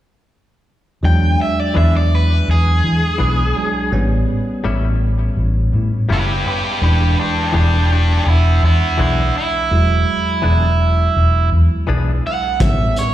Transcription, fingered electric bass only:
1.03 E2
1.76 E2
2.48 E2
2.84 E3
3.20 B1
3.92 A1
4.65 A1
5.37 A1
5.74 A2
6.10 F#1
6.82 E1
7.54 E1
8.26 E1
8.63 E2
8.99 B1
9.71 E1
10.44 E1
11.16 E1
11.52 E2
11.88 B1
12.60 A1

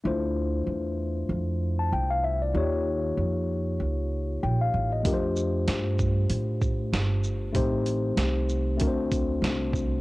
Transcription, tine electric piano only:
0.04 A3 D4 E4 F4 C5
1.79 A5
1.93 G5
2.10 F5
2.24 E5
2.42 D5
2.54 A#3 D#4 F4 G4 C#5
4.43 G5
4.61 F5
4.92 D#5
5.03 A3 D4 F4 G4 A#4
5.13 C5
7.53 A3 C4 D#4 G4 C5
8.77 A3 C4 D4 F#4 A#4
8.88 C5

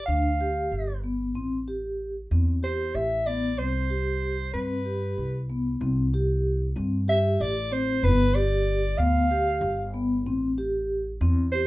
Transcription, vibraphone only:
0.08 D4
0.41 G4
1.04 B3
1.35 C4
1.68 G4
2.31 C4
2.63 G4
3.27 B3
3.59 C4
3.90 G4
4.54 C4
4.85 G4
5.50 B3
5.81 C4
6.14 G4
6.76 C4
7.08 G4
7.71 C4
8.03 B3
8.35 G4
8.99 B3
9.31 G4
9.94 B3
10.26 C4
10.58 G4
11.22 C4
11.54 G4

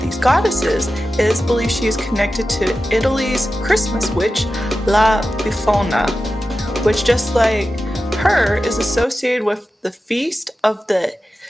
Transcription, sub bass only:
Already playing: C#2
0.54 G#1
0.79 C#2
1.22 F2
1.47 G#1
1.64 G#1
2.33 D#1
2.50 G#1
3.27 D#1
3.52 G#1
4.37 G#1
5.05 D#1
5.23 G#1
5.99 D#1
6.25 G#1
6.59 D#1
6.67 G#1
7.10 C#2
7.78 G#1
7.95 C#2
8.72 G#1
8.98 C#2

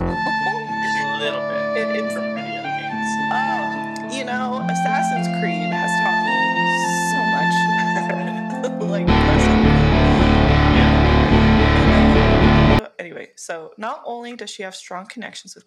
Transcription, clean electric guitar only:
Already playing: F3 A3 C4 F4
0.13 D2
0.41 D3
0.68 A2
0.96 D3
1.25 E4
1.52 D3
1.81 A3
2.09 A2
2.37 D2
2.65 D3
2.92 A2
3.20 D3
3.48 E4
3.76 D3
4.04 A3
4.32 A2
4.60 F2
4.88 A3
5.16 F3
5.45 A3
5.72 F4
6.00 A3
6.28 C4
6.56 F3
6.84 F2
7.12 A3
7.40 F3
7.68 A3
7.95 F4
8.24 A3
8.52 C4
8.80 F3
9.08 D2
9.36 A2
9.63 A3
9.91 E4
10.20 D3
10.47 A2
10.75 D3
11.03 A2
11.31 D2
11.58 A2
11.86 A3
12.13 E4
12.41 D3
12.69 A2

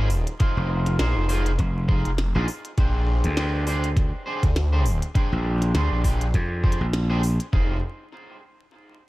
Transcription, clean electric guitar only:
0.40 D#4 F4 G#4 C5
0.99 D#4 F4 G#4 C5
1.29 D#4 F4 G#4 C5
1.88 D#4 F4 G#4 C5
2.35 D#4 F4 G#4 C5
2.78 D4 G4 G#4 C5
3.37 D4 G4 G#4 C5
3.67 D4 G4 G#4 C5
4.26 D4 G4 G#4 C5
4.73 D4 G4 G#4 C5
5.15 D4 G4 G#4 C5
5.74 D4 G4 G#4 C5
6.04 D4 G4 G#4 C5
6.64 D4 G4 G#4 C5
7.10 D4 G4 G#4 C5
7.53 D#4 F4 G#4 C5

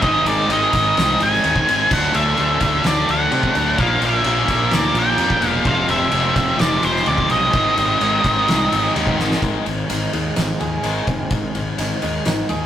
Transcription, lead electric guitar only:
0.03 D#5
0.28 D5
0.52 D#5
1.23 G#5
1.93 F#5
2.15 E5
2.87 D5
3.11 F#5
3.80 F5
4.05 E5
4.75 D5
4.98 G5
5.47 F5
5.68 F5
5.91 E5
6.60 D5
6.84 C5
7.07 D5
7.31 D#5

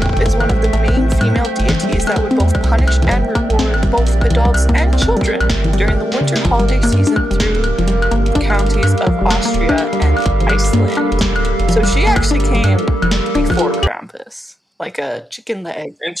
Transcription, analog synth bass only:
Already playing: E1
0.17 G1
0.50 A1
0.73 A1
1.21 A2
1.59 G1
1.92 E1
2.40 E2
2.64 C2
3.11 G1
3.50 A#1
3.74 G1
3.98 A#1
4.31 C2
4.54 C2
5.02 G1
5.40 A#1
5.49 G1
6.45 G1
6.92 G2
7.31 F1
7.55 D1
7.79 F1
8.11 G1
8.35 G1
8.83 G2
9.21 F1
9.54 D1
10.02 D2
10.26 G1
10.73 G2
11.12 F1
11.36 D1
11.60 F1
11.92 G1
12.16 G1
12.64 G2
13.02 F1
13.35 D1
13.83 D2

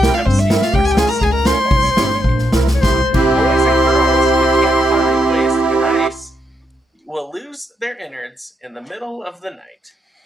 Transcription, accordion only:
0.03 C4 E4 A#4
0.50 C4 E4 A#4
0.97 C#4 F4 G#4
1.45 C#4 F4 A#4
1.97 C4 E4 G4
2.52 C4 E4 A#4
2.83 C4 E4 G4
3.14 C4 E4 G4

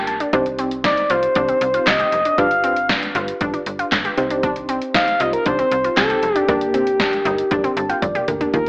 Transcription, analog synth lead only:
0.85 D5
1.10 C5
1.87 D#5
2.38 F5
4.95 F5
5.20 D#5
5.33 A#4
5.46 C5
5.97 A4
6.35 G4
6.48 G4
8.54 A#4

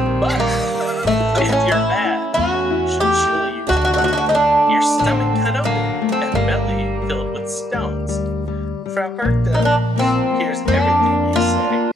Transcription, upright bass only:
Already playing: A#1
1.05 A1
2.38 E2
3.70 D2
5.01 A1
6.34 G1
7.74 D2
9.25 A#1
10.67 F2

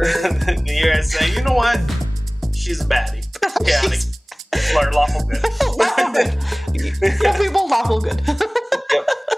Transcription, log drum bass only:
0.30 C2
0.57 A#1
0.83 C2
0.94 C2
1.21 A#1
1.37 A#1
1.48 C2
1.74 A#1
1.90 C2
2.01 G#1
2.43 G#1
2.80 G#1
3.60 C2
3.86 A#1
4.55 G#1
4.82 G1
5.08 G#1
5.19 G#1
5.61 G1
6.25 C#2
6.67 C#2
7.05 C#2
7.85 D#2
8.11 C#2

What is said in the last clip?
the year I say, you know what? She's a baddie. Yeah, like, lawful good. lawful good. Real people, lawful good. yep.